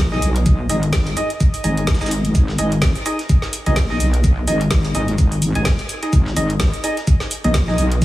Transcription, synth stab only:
0, 0, Header, 1, 2, 480
1, 0, Start_track
1, 0, Key_signature, 5, "minor"
1, 0, Tempo, 472441
1, 467, Time_signature, 4, 2, 24, 8
1, 8172, End_track
2, 0, Start_track
2, 0, Title_t, "Synth stab"
2, 0, Program_c, 0, 62
2, 123, Note_on_c, 0, 63, 89
2, 123, Note_on_c, 0, 68, 82
2, 123, Note_on_c, 0, 75, 100
2, 296, Note_off_c, 0, 63, 0
2, 296, Note_off_c, 0, 68, 0
2, 296, Note_off_c, 0, 75, 0
2, 707, Note_on_c, 0, 63, 93
2, 707, Note_on_c, 0, 68, 82
2, 707, Note_on_c, 0, 75, 98
2, 835, Note_off_c, 0, 63, 0
2, 835, Note_off_c, 0, 68, 0
2, 835, Note_off_c, 0, 75, 0
2, 1186, Note_on_c, 0, 75, 96
2, 1187, Note_on_c, 0, 63, 88
2, 1187, Note_on_c, 0, 68, 82
2, 1315, Note_off_c, 0, 63, 0
2, 1315, Note_off_c, 0, 68, 0
2, 1315, Note_off_c, 0, 75, 0
2, 1666, Note_on_c, 0, 63, 88
2, 1666, Note_on_c, 0, 68, 83
2, 1666, Note_on_c, 0, 75, 99
2, 2010, Note_off_c, 0, 63, 0
2, 2010, Note_off_c, 0, 68, 0
2, 2010, Note_off_c, 0, 75, 0
2, 2043, Note_on_c, 0, 63, 93
2, 2043, Note_on_c, 0, 68, 85
2, 2043, Note_on_c, 0, 75, 99
2, 2141, Note_off_c, 0, 63, 0
2, 2141, Note_off_c, 0, 68, 0
2, 2141, Note_off_c, 0, 75, 0
2, 2627, Note_on_c, 0, 63, 98
2, 2627, Note_on_c, 0, 68, 85
2, 2627, Note_on_c, 0, 75, 107
2, 2755, Note_off_c, 0, 63, 0
2, 2755, Note_off_c, 0, 68, 0
2, 2755, Note_off_c, 0, 75, 0
2, 3106, Note_on_c, 0, 63, 97
2, 3106, Note_on_c, 0, 68, 86
2, 3106, Note_on_c, 0, 75, 106
2, 3235, Note_off_c, 0, 63, 0
2, 3235, Note_off_c, 0, 68, 0
2, 3235, Note_off_c, 0, 75, 0
2, 3723, Note_on_c, 0, 63, 83
2, 3723, Note_on_c, 0, 68, 76
2, 3723, Note_on_c, 0, 75, 93
2, 3821, Note_off_c, 0, 63, 0
2, 3821, Note_off_c, 0, 68, 0
2, 3821, Note_off_c, 0, 75, 0
2, 3964, Note_on_c, 0, 63, 92
2, 3964, Note_on_c, 0, 68, 83
2, 3964, Note_on_c, 0, 75, 99
2, 4136, Note_off_c, 0, 63, 0
2, 4136, Note_off_c, 0, 68, 0
2, 4136, Note_off_c, 0, 75, 0
2, 4547, Note_on_c, 0, 63, 92
2, 4547, Note_on_c, 0, 68, 82
2, 4547, Note_on_c, 0, 75, 102
2, 4675, Note_off_c, 0, 63, 0
2, 4675, Note_off_c, 0, 68, 0
2, 4675, Note_off_c, 0, 75, 0
2, 5027, Note_on_c, 0, 63, 90
2, 5027, Note_on_c, 0, 68, 80
2, 5027, Note_on_c, 0, 75, 97
2, 5155, Note_off_c, 0, 63, 0
2, 5155, Note_off_c, 0, 68, 0
2, 5155, Note_off_c, 0, 75, 0
2, 5643, Note_on_c, 0, 63, 88
2, 5643, Note_on_c, 0, 68, 78
2, 5643, Note_on_c, 0, 80, 95
2, 5741, Note_off_c, 0, 63, 0
2, 5741, Note_off_c, 0, 68, 0
2, 5741, Note_off_c, 0, 80, 0
2, 6123, Note_on_c, 0, 63, 80
2, 6124, Note_on_c, 0, 68, 73
2, 6124, Note_on_c, 0, 75, 85
2, 6221, Note_off_c, 0, 63, 0
2, 6221, Note_off_c, 0, 68, 0
2, 6221, Note_off_c, 0, 75, 0
2, 6467, Note_on_c, 0, 63, 97
2, 6467, Note_on_c, 0, 68, 86
2, 6467, Note_on_c, 0, 75, 107
2, 6595, Note_off_c, 0, 63, 0
2, 6595, Note_off_c, 0, 68, 0
2, 6595, Note_off_c, 0, 75, 0
2, 6947, Note_on_c, 0, 63, 96
2, 6947, Note_on_c, 0, 68, 89
2, 6947, Note_on_c, 0, 75, 105
2, 7075, Note_off_c, 0, 63, 0
2, 7075, Note_off_c, 0, 68, 0
2, 7075, Note_off_c, 0, 75, 0
2, 7563, Note_on_c, 0, 63, 81
2, 7563, Note_on_c, 0, 68, 73
2, 7563, Note_on_c, 0, 75, 90
2, 7661, Note_off_c, 0, 63, 0
2, 7661, Note_off_c, 0, 68, 0
2, 7661, Note_off_c, 0, 75, 0
2, 7803, Note_on_c, 0, 63, 89
2, 7803, Note_on_c, 0, 68, 81
2, 7803, Note_on_c, 0, 75, 97
2, 7976, Note_off_c, 0, 63, 0
2, 7976, Note_off_c, 0, 68, 0
2, 7976, Note_off_c, 0, 75, 0
2, 8172, End_track
0, 0, End_of_file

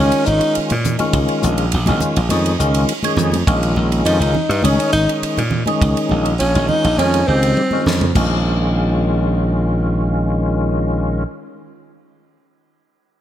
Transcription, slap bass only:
0, 0, Header, 1, 3, 480
1, 0, Start_track
1, 0, Key_signature, -5, "minor"
1, 0, Tempo, 584795
1, 928, Time_signature, 4, 2, 24, 8
1, 10842, End_track
2, 0, Start_track
2, 0, Title_t, "Slap bass"
2, 0, Program_c, 0, 36
2, 0, Note_on_c, 0, 37, 77
2, 86, Note_off_c, 0, 37, 0
2, 222, Note_on_c, 0, 32, 69
2, 321, Note_off_c, 0, 32, 0
2, 587, Note_on_c, 0, 46, 73
2, 785, Note_off_c, 0, 46, 0
2, 931, Note_on_c, 0, 37, 78
2, 1035, Note_off_c, 0, 37, 0
2, 1179, Note_on_c, 0, 34, 71
2, 1378, Note_off_c, 0, 34, 0
2, 1426, Note_on_c, 0, 34, 72
2, 1523, Note_off_c, 0, 34, 0
2, 1544, Note_on_c, 0, 34, 80
2, 1638, Note_off_c, 0, 34, 0
2, 1778, Note_on_c, 0, 34, 73
2, 1874, Note_off_c, 0, 34, 0
2, 1894, Note_on_c, 0, 41, 75
2, 2096, Note_off_c, 0, 41, 0
2, 2132, Note_on_c, 0, 37, 80
2, 2334, Note_off_c, 0, 37, 0
2, 2602, Note_on_c, 0, 41, 79
2, 2808, Note_off_c, 0, 41, 0
2, 2854, Note_on_c, 0, 34, 80
2, 3055, Note_off_c, 0, 34, 0
2, 3091, Note_on_c, 0, 34, 77
2, 3294, Note_off_c, 0, 34, 0
2, 3326, Note_on_c, 0, 41, 72
2, 3431, Note_off_c, 0, 41, 0
2, 3448, Note_on_c, 0, 37, 68
2, 3548, Note_off_c, 0, 37, 0
2, 3687, Note_on_c, 0, 43, 68
2, 3788, Note_off_c, 0, 43, 0
2, 3806, Note_on_c, 0, 37, 75
2, 3911, Note_off_c, 0, 37, 0
2, 4046, Note_on_c, 0, 32, 65
2, 4151, Note_off_c, 0, 32, 0
2, 4414, Note_on_c, 0, 46, 68
2, 4617, Note_off_c, 0, 46, 0
2, 4777, Note_on_c, 0, 37, 75
2, 4877, Note_off_c, 0, 37, 0
2, 5015, Note_on_c, 0, 34, 71
2, 5216, Note_off_c, 0, 34, 0
2, 5257, Note_on_c, 0, 34, 71
2, 5357, Note_off_c, 0, 34, 0
2, 5381, Note_on_c, 0, 34, 70
2, 5475, Note_off_c, 0, 34, 0
2, 5617, Note_on_c, 0, 34, 65
2, 5713, Note_off_c, 0, 34, 0
2, 5731, Note_on_c, 0, 41, 68
2, 5933, Note_off_c, 0, 41, 0
2, 5975, Note_on_c, 0, 37, 71
2, 6175, Note_off_c, 0, 37, 0
2, 6455, Note_on_c, 0, 41, 69
2, 6656, Note_off_c, 0, 41, 0
2, 6696, Note_on_c, 0, 34, 75
2, 9222, Note_off_c, 0, 34, 0
2, 10842, End_track
3, 0, Start_track
3, 0, Title_t, "Muted slap bass strokes"
3, 470, Note_on_c, 9, 29, 31
3, 552, Note_off_c, 9, 29, 0
3, 4288, Note_on_c, 9, 29, 31
3, 4371, Note_off_c, 9, 29, 0
3, 10842, End_track
0, 0, End_of_file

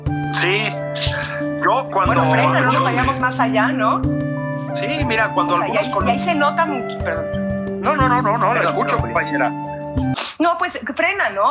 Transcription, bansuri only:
0, 0, Header, 1, 2, 480
1, 0, Start_track
1, 0, Tempo, 658617
1, 58, Time_signature, 6, 3, 24, 8
1, 7392, End_track
2, 0, Start_track
2, 0, Title_t, "Bansuri"
2, 0, Program_c, 0, 73
2, 57, Note_on_c, 0, 79, 93
2, 394, Note_off_c, 0, 79, 0
2, 428, Note_on_c, 0, 77, 80
2, 555, Note_on_c, 0, 76, 83
2, 566, Note_off_c, 0, 77, 0
2, 789, Note_off_c, 0, 76, 0
2, 818, Note_on_c, 0, 74, 76
2, 1253, Note_off_c, 0, 74, 0
2, 1523, Note_on_c, 0, 72, 102
2, 2447, Note_off_c, 0, 72, 0
2, 2954, Note_on_c, 0, 74, 91
2, 3415, Note_on_c, 0, 79, 81
2, 3426, Note_off_c, 0, 74, 0
2, 3439, Note_on_c, 0, 77, 88
2, 3446, Note_off_c, 0, 79, 0
2, 3666, Note_on_c, 0, 81, 104
2, 3677, Note_off_c, 0, 77, 0
2, 4128, Note_off_c, 0, 81, 0
2, 4128, Note_on_c, 0, 81, 81
2, 4163, Note_on_c, 0, 79, 88
2, 4170, Note_off_c, 0, 81, 0
2, 4371, Note_off_c, 0, 79, 0
2, 4375, Note_on_c, 0, 77, 93
2, 4851, Note_on_c, 0, 76, 81
2, 4862, Note_off_c, 0, 77, 0
2, 5098, Note_off_c, 0, 76, 0
2, 5098, Note_on_c, 0, 76, 67
2, 5131, Note_on_c, 0, 74, 73
2, 5138, Note_off_c, 0, 76, 0
2, 5641, Note_off_c, 0, 74, 0
2, 6099, Note_on_c, 0, 77, 89
2, 6564, Note_on_c, 0, 81, 101
2, 6575, Note_off_c, 0, 77, 0
2, 7032, Note_off_c, 0, 81, 0
2, 7048, Note_on_c, 0, 81, 90
2, 7099, Note_off_c, 0, 81, 0
2, 7282, Note_on_c, 0, 81, 88
2, 7306, Note_on_c, 0, 79, 96
2, 7314, Note_off_c, 0, 81, 0
2, 7392, Note_off_c, 0, 79, 0
2, 7392, End_track
0, 0, End_of_file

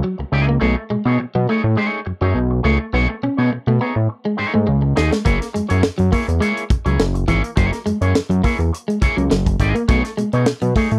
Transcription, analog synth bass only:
0, 0, Header, 1, 2, 480
1, 0, Start_track
1, 0, Tempo, 579374
1, 514, Time_signature, 4, 2, 24, 8
1, 9098, End_track
2, 0, Start_track
2, 0, Title_t, "Analog synth bass"
2, 0, Program_c, 0, 38
2, 158, Note_on_c, 0, 37, 56
2, 204, Note_off_c, 0, 37, 0
2, 267, Note_on_c, 0, 37, 80
2, 484, Note_off_c, 0, 37, 0
2, 511, Note_on_c, 0, 35, 96
2, 625, Note_off_c, 0, 35, 0
2, 749, Note_on_c, 0, 47, 53
2, 801, Note_off_c, 0, 47, 0
2, 873, Note_on_c, 0, 47, 97
2, 977, Note_off_c, 0, 47, 0
2, 990, Note_on_c, 0, 47, 52
2, 1042, Note_off_c, 0, 47, 0
2, 1118, Note_on_c, 0, 47, 94
2, 1220, Note_off_c, 0, 47, 0
2, 1358, Note_on_c, 0, 45, 93
2, 1460, Note_off_c, 0, 45, 0
2, 1711, Note_on_c, 0, 42, 52
2, 1762, Note_off_c, 0, 42, 0
2, 1834, Note_on_c, 0, 42, 86
2, 1937, Note_off_c, 0, 42, 0
2, 1945, Note_on_c, 0, 35, 83
2, 2163, Note_off_c, 0, 35, 0
2, 2191, Note_on_c, 0, 37, 97
2, 2305, Note_off_c, 0, 37, 0
2, 2429, Note_on_c, 0, 35, 105
2, 2544, Note_off_c, 0, 35, 0
2, 2675, Note_on_c, 0, 47, 53
2, 2725, Note_off_c, 0, 47, 0
2, 2803, Note_on_c, 0, 47, 97
2, 2903, Note_off_c, 0, 47, 0
2, 2917, Note_on_c, 0, 47, 48
2, 2967, Note_off_c, 0, 47, 0
2, 3042, Note_on_c, 0, 47, 107
2, 3142, Note_off_c, 0, 47, 0
2, 3280, Note_on_c, 0, 45, 76
2, 3381, Note_off_c, 0, 45, 0
2, 3637, Note_on_c, 0, 44, 51
2, 3687, Note_off_c, 0, 44, 0
2, 3768, Note_on_c, 0, 44, 82
2, 3865, Note_off_c, 0, 44, 0
2, 3880, Note_on_c, 0, 37, 90
2, 4091, Note_off_c, 0, 37, 0
2, 4124, Note_on_c, 0, 39, 73
2, 4233, Note_off_c, 0, 39, 0
2, 4360, Note_on_c, 0, 30, 105
2, 4470, Note_off_c, 0, 30, 0
2, 4603, Note_on_c, 0, 42, 52
2, 4652, Note_off_c, 0, 42, 0
2, 4728, Note_on_c, 0, 42, 104
2, 4825, Note_off_c, 0, 42, 0
2, 4841, Note_on_c, 0, 42, 46
2, 4890, Note_off_c, 0, 42, 0
2, 4966, Note_on_c, 0, 42, 107
2, 5064, Note_off_c, 0, 42, 0
2, 5205, Note_on_c, 0, 40, 84
2, 5303, Note_off_c, 0, 40, 0
2, 5555, Note_on_c, 0, 37, 49
2, 5606, Note_off_c, 0, 37, 0
2, 5682, Note_on_c, 0, 37, 90
2, 5782, Note_off_c, 0, 37, 0
2, 5793, Note_on_c, 0, 30, 98
2, 6007, Note_off_c, 0, 30, 0
2, 6035, Note_on_c, 0, 32, 89
2, 6148, Note_off_c, 0, 32, 0
2, 6274, Note_on_c, 0, 30, 110
2, 6387, Note_off_c, 0, 30, 0
2, 6516, Note_on_c, 0, 42, 55
2, 6566, Note_off_c, 0, 42, 0
2, 6639, Note_on_c, 0, 42, 107
2, 6740, Note_off_c, 0, 42, 0
2, 6751, Note_on_c, 0, 42, 50
2, 6803, Note_off_c, 0, 42, 0
2, 6872, Note_on_c, 0, 42, 102
2, 6977, Note_off_c, 0, 42, 0
2, 7116, Note_on_c, 0, 40, 84
2, 7219, Note_off_c, 0, 40, 0
2, 7474, Note_on_c, 0, 37, 50
2, 7525, Note_off_c, 0, 37, 0
2, 7602, Note_on_c, 0, 37, 81
2, 7702, Note_off_c, 0, 37, 0
2, 7715, Note_on_c, 0, 30, 89
2, 7928, Note_off_c, 0, 30, 0
2, 7953, Note_on_c, 0, 32, 87
2, 8067, Note_off_c, 0, 32, 0
2, 8193, Note_on_c, 0, 35, 99
2, 8307, Note_off_c, 0, 35, 0
2, 8433, Note_on_c, 0, 47, 56
2, 8484, Note_off_c, 0, 47, 0
2, 8561, Note_on_c, 0, 47, 102
2, 8661, Note_off_c, 0, 47, 0
2, 8674, Note_on_c, 0, 47, 50
2, 8725, Note_off_c, 0, 47, 0
2, 8799, Note_on_c, 0, 47, 95
2, 8900, Note_off_c, 0, 47, 0
2, 9044, Note_on_c, 0, 45, 99
2, 9098, Note_off_c, 0, 45, 0
2, 9098, End_track
0, 0, End_of_file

